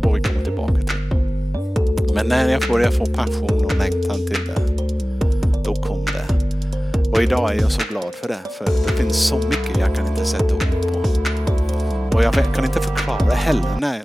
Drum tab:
CC |----------------|----------------|----------------|----------------|
HH |----------------|xxxxxx--xxxxxxx-|xxxxxxo-xxxxxxx-|xxxxxx--xxxxxxx-|
CP |--x-----x-------|--------x-------|--x-----x-------|--------x-------|
BD |o-o---o---o-----|o-o-------o-----|o-o-------o-----|o-o-------o-----|

CC |----------------|x---------------|----------------|----------------|
HH |xxxxxxo-xxxxxxx-|xxxxxx-xxxxxxxx-|xxxxxxoxxxxxxxx-|xxxxxx-xxxxxxxx-|
CP |--x-----x-------|--x-----x-------|--x-----x-------|--x-----x-------|
BD |o-o---o---------|o-o-------o-----|o-o---o---o-----|o-o-------o-----|